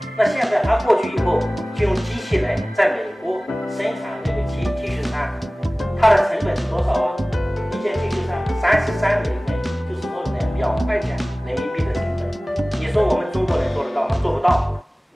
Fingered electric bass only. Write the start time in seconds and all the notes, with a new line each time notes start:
Already playing: C3
1.18 A1
1.79 A1
2.32 A1
2.57 A2
4.26 C2
4.88 B1
5.42 muted fingered electric bass stroke
5.64 G1
5.80 F1
6.42 G1
6.57 C2
7.19 G#1
7.33 G1
7.95 F1
8.73 E1
8.88 A1
9.48 B1
9.65 E2
10.26 C#2
10.41 C2
11.03 B1
11.58 muted fingered electric bass stroke
11.79 G1
11.96 F1
12.57 G1
12.73 C2
13.34 G#1
13.49 G1
14.11 G1
14.49 G1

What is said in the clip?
那现在他过去以后，就用机器人在美国生产那个 T T 恤衫，它的成本是多少啊？一件 T 恤衫三十三美分，就是说两两块钱人民币的成本。你说我们中国人做得到吗？做不到。